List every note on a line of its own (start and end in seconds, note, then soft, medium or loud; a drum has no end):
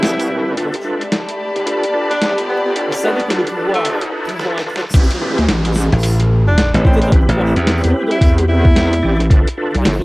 0.00 0.17 C2 loud
0.00 0.55 C4 medium
0.00 0.53 E4 loud
0.00 0.55 E4 medium
0.00 0.55 G4 medium
0.00 2.35 A4 medium
0.00 0.55 B4 medium
0.00 1.44 E5 medium
0.00 snare loud
0.00 closed hi-hat medium
0.00 riser medium
0.19 0.56 C2 loud
0.19 closed hi-hat medium
0.57 0.71 G1 loud
0.57 0.76 D4 medium
0.57 0.76 F4 medium
0.57 4.39 G4 medium
0.57 0.76 A4 medium
0.57 0.76 B4 medium
0.57 closed hi-hat medium
0.74 closed hi-hat medium
0.79 4.39 D5 medium
0.84 1.03 D4 medium
0.84 1.03 F4 medium
0.84 1.03 A4 medium
0.84 1.03 B4 medium
0.84 4.39 A5 medium
1.01 4.39 B5 medium
1.01 closed hi-hat soft
1.12 snare loud
1.12 closed hi-hat medium
1.28 closed hi-hat medium
1.56 1.65 F1 medium
1.56 closed hi-hat soft
1.66 1.85 D4 medium
1.66 1.85 F4 medium
1.66 1.85 A4 medium
1.66 1.85 B4 medium
1.66 closed hi-hat medium
1.83 closed hi-hat medium
1.94 2.12 D4 medium
1.94 2.12 F4 medium
1.94 2.12 A4 medium
1.94 2.12 B4 medium
2.10 2.34 D4 medium
2.10 closed hi-hat soft
2.21 2.35 B1 loud
2.21 snare loud
2.21 closed hi-hat medium
2.38 2.63 G1 loud
2.38 closed hi-hat medium
2.49 2.59 B3 medium
2.65 3.17 G1 loud
2.65 2.72 B3 medium
2.76 2.94 D4 medium
2.76 2.94 F4 medium
2.76 2.94 A4 medium
2.76 2.94 B4 medium
2.76 closed hi-hat medium
2.92 closed hi-hat soft
3.03 3.28 B3 medium
3.03 3.21 D4 medium
3.03 3.21 F4 medium
3.03 3.21 A4 medium
3.03 3.21 B4 loud
3.20 closed hi-hat soft
3.30 3.49 D4 medium
3.30 3.49 F4 medium
3.30 3.49 A4 medium
3.30 3.49 B4 medium
3.30 snare loud
3.30 closed hi-hat medium
3.47 closed hi-hat medium
3.57 3.76 D4 medium
3.57 3.76 F4 medium
3.57 3.76 A4 medium
3.57 3.76 B4 loud
3.74 3.83 G2 loud
3.74 4.13 A3 medium
3.74 closed hi-hat soft
3.85 4.11 G1 loud
3.85 4.03 D4 medium
3.85 4.03 F4 medium
3.85 4.03 A4 medium
3.85 4.03 B4 medium
3.85 closed hi-hat medium
4.01 closed hi-hat soft
4.12 4.31 D4 medium
4.12 4.31 F4 medium
4.12 4.31 A4 medium
4.12 4.31 B4 medium
4.29 closed hi-hat soft
4.39 4.58 D4 medium
4.39 4.58 F4 medium
4.39 4.58 A4 medium
4.39 4.58 B4 medium
4.39 snare medium
4.58 snare medium
4.66 4.85 D4 medium
4.66 4.85 F4 medium
4.66 4.85 A4 medium
4.66 4.85 B4 loud
4.76 snare loud
4.94 5.08 A1 loud
4.94 5.12 C4 medium
4.94 5.12 E4 medium
4.94 5.12 G4 medium
4.94 5.12 B4 medium
4.94 kick loud
4.94 closed hi-hat medium
4.94 crash loud
4.94 downlifter medium
5.11 closed hi-hat medium
5.21 5.40 C4 medium
5.21 5.40 E4 medium
5.21 5.40 G4 medium
5.21 5.40 B4 medium
5.38 5.47 D2 loud
5.38 closed hi-hat soft
5.49 5.90 A1 loud
5.49 snare loud
5.49 closed hi-hat medium
5.65 closed hi-hat medium
5.76 snare medium
5.92 6.72 A1 medium
5.92 snare soft
5.92 closed hi-hat soft
6.03 closed hi-hat medium
6.20 closed hi-hat medium
6.47 6.71 D4 medium
6.58 snare loud
6.58 closed hi-hat medium
6.74 7.10 A1 medium
6.74 7.00 C4 medium
6.74 7.00 E4 medium
6.74 7.00 G4 medium
6.74 7.00 B4 medium
6.74 snare medium
6.74 closed hi-hat medium
6.85 6.96 C4 medium
6.85 kick loud
7.01 7.08 C4 medium
7.01 closed hi-hat soft
7.12 7.26 A1 loud
7.12 7.31 C4 medium
7.12 7.31 E4 medium
7.12 7.31 G4 medium
7.12 7.31 B4 loud
7.12 kick loud
7.12 closed hi-hat medium
7.29 7.53 A1 loud
7.29 closed hi-hat medium
7.39 8.46 C4 medium
7.39 8.46 E4 medium
7.39 8.46 G4 medium
7.39 8.46 B4 medium
7.56 7.81 E2 loud
7.56 closed hi-hat soft
7.67 snare loud
7.67 closed hi-hat medium
7.84 7.93 E2 loud
7.84 closed hi-hat medium
8.11 8.34 E4 medium
8.11 closed hi-hat soft
8.21 9.01 E2 loud
8.21 kick loud
8.21 closed hi-hat medium
8.38 closed hi-hat medium
8.48 8.67 C4 medium
8.48 8.67 E4 medium
8.48 9.26 E4 loud
8.48 8.67 G4 medium
8.48 8.67 B4 loud
8.65 kick loud
8.76 8.94 C4 medium
8.76 8.94 E4 medium
8.76 8.94 G4 medium
8.76 8.94 B4 medium
8.76 snare loud
8.76 closed hi-hat medium
8.93 closed hi-hat medium
9.03 9.29 A1 loud
9.03 9.21 C4 medium
9.03 9.21 E4 medium
9.03 9.21 G4 medium
9.03 9.21 D5 medium
9.20 closed hi-hat soft
9.30 9.44 G1 loud
9.30 9.49 D4 medium
9.30 9.49 F4 medium
9.30 9.49 A4 medium
9.30 9.49 B4 medium
9.30 kick loud
9.30 closed hi-hat medium
9.47 closed hi-hat medium
9.57 9.76 D4 medium
9.57 9.76 F4 medium
9.57 9.76 A4 medium
9.57 9.76 B4 loud
9.74 9.83 B1 loud
9.74 closed hi-hat soft
9.85 10.02 G1 medium
9.85 snare loud
9.85 closed hi-hat medium